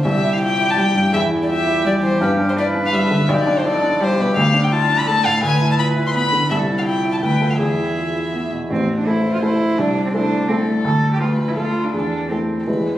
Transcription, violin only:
\new Staff \with { instrumentName = "Violin" } { \time 3/4 \key c \major \tempo 4 = 167 e''8. f''16 g''8. a''16 g''4 | e''8. d''16 e''4 d''8 c''8 | b'8. c''16 d''8. f''16 e''4 | d''8. c''16 d''4 c''8 b'8 |
\key a \minor f''8. g''16 a''8. b''16 a''8 f''8 | gis''8. a''16 b''8. c'''16 b''4 | e''8. f''16 g''8. a''16 g''8. f''16 | e''2~ e''8 r8 |
r4 c''2 | d''4 c''4 a'4~ | a'4 b'4 a'4 | a'4 g'8. a'16 b'8. r16 | }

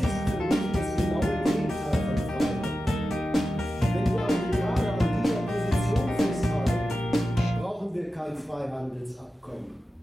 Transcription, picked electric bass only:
\new Staff \with { instrumentName = "Picked electric bass" } { \clef bass \time 4/4 \key bes \major \tempo 4 = 127 ees,8 ees,8 ees,8 ees,8 ees,8 ees,8 ees,8 ees,8 | ees,8 ees,8 ees,8 ees,8 ees,8 ees,8 ees,8 ees,8 | bes,,8 bes,,8 bes,,8 bes,,8 bes,,8 bes,,8 bes,,8 bes,,8 | bes,,8 bes,,8 bes,,8 bes,,8 bes,,8 bes,,8 bes,,8 bes,,8 |
r1 | }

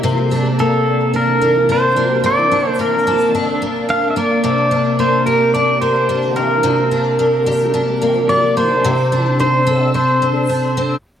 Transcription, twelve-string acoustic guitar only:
\new Staff \with { instrumentName = "Twelve-string acoustic guitar" } { \time 4/4 \key bes \lydian \tempo 4 = 109 c8 d'8 bes4 d'8 bes8 d'8 bes8 | c8 d'8 bes8 a'8 d'8 bes8 d'8 bes8 | c8 d'8 bes8 g'8 d'8 bes8 d'8 bes8 | c8 d'8 bes8 g'8 d'8 bes8 d'8 bes8 |
c8 d'8 c'8 a'8 d'8 c'8 d'8 c'8 | }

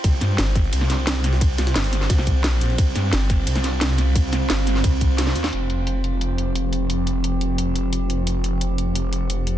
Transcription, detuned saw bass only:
\new Staff \with { instrumentName = "Detuned saw bass" } { \clef bass \time 4/4 \key c \phrygian \tempo 4 = 175 c,8 g,8 g,,4 c,2~ | c,8 c,8 g,,4 c,4. bes,,8 | c,8 g,8 g,,4 c,2~ | c,8 c,8 g,,4 c,4. ees,8 |
f,,1~ | f,,1~ | f,,1 | }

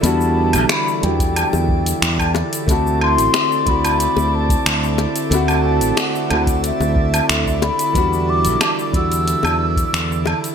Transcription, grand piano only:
\new Staff \with { instrumentName = "Grand piano" } { \time 4/4 \key e \minor \tempo 4 = 91 <g b d' fis'>4. <fis g b d'>2~ <fis g b d'>8 | <a c' e' fis'>4. <a c' e' fis'>2~ <a c' e' fis'>8 | <a c' e' fis'>4. <a c' e' fis'>2~ <a c' e' fis'>8 | <g b d' fis'>4. <g b d' fis'>2~ <g b d' fis'>8 | }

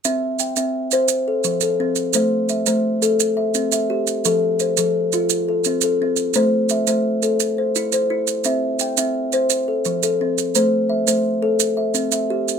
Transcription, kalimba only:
\new Staff \with { instrumentName = "Kalimba" } { \time 12/8 \key c \major \tempo 4. = 114 << { e''4 g''8 e''4. r8 a'4 a'4. | c''4 e''8 c''4. r8 e''4 e''4. | a'4 c''8 a'4. r8 a'4 a'4. | c''4 e''8 c''4. r8 c''4 c''4. |
e''4 g''8 e''4. r8 a'4 a'4. | c''4 e''8 c''4. r8 e''4 e''4. | } \\ { c'4 r8 c'4 c''8 r4 f4 c'4 | a4 r8 a4 a'8 r4 c'4 g'4 | f4 r8 f4 f'4 r8 c'4 c'4 | a4 r8 a4 a'4 r8 e'4 e'4 |
c'4 r8 c'4 c''8 r4 f4 c'4 | a4 r8 a4 a'8 r4 c'4 g'4 | } >> }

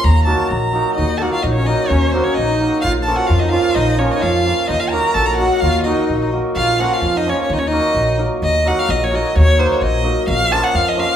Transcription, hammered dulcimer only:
\new Staff \with { instrumentName = "Hammered dulcimer" } { \time 2/4 \key ees \minor \tempo 4 = 129 r8 <ges bes ees' ges' bes'>8 r8 <ges bes ees' ges' bes'>8 | r8 <ges bes ees' ges' bes'>8 r8 <ges bes ees' ges' bes'>8 | r8 <ges bes ees' ges' bes'>8 r8 <ges bes ees' ges' bes'>8 | r8 <f bes des' f' bes'>8 r8 <f bes des' f' bes'>8 |
r8 <f bes des' f' bes'>8 r8 <f bes des' f' bes'>8 | r8 <ges bes ees' ges' bes'>8 r8 <ges bes ees' ges' bes'>8 | r8 <ges bes ees' ges' bes'>8 r8 <ges bes ees' ges' bes'>8 | r8 <f bes des' f' bes'>8 r8 <f bes des' f' bes'>8 |
r8 <ges bes ees' ges' bes'>8 r8 <ges bes ees' ges' bes'>8 | r8 <ges bes ees' ges' bes'>8 r8 <ges bes ees' ges' bes'>8 | r8 <ges bes ees' ges' bes'>8 r8 <ges bes ees' ges' bes'>8 | r8 <f bes des' f' bes'>8 r8 <f bes des' f' bes'>8 | }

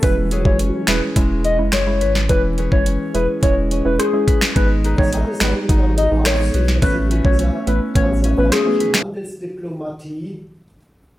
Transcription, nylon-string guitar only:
\new Staff \with { instrumentName = "Nylon-string guitar" } { \time 4/4 \key e \major \tempo 4 = 106 <e b'>8 <cis' gis' b'>8 cis'8 gis'8 gis8 cis'8 gis'8 b'8 | <e b'>8 <cis' gis' b'>8 cis'8 gis'8 gis8 cis'8 gis'8 b'8 | <gis b'>8 <dis' gis' b'>8 dis'8 gis'8 dis'8 dis'8 gis'8 b'8 | <a b'>8 <cis' e' b'>8 cis'8 e'8 cis'8 cis'8 e'8 b'8 | }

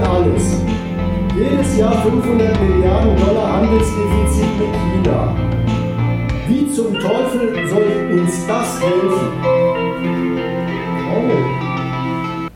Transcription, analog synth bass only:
\new Staff \with { instrumentName = "Analog synth bass" } { \clef bass \time 4/4 \key f \major \tempo 4 = 96 f,,8 f,,8. r16 f,,8. r16 f,,8 e,,8 c,8 | d,8 d,8. r16 d,8. r16 d,8 c,8 a,,8 | bes,,8 bes,,8. r16 bes,,8 r2 | r1 |
r1 | }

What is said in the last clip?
alles. Jedes Jahr 500 Milliarden Dollar Handelsdefizit mit China. Wie zum Teufel soll uns das helfen? Auch nicht.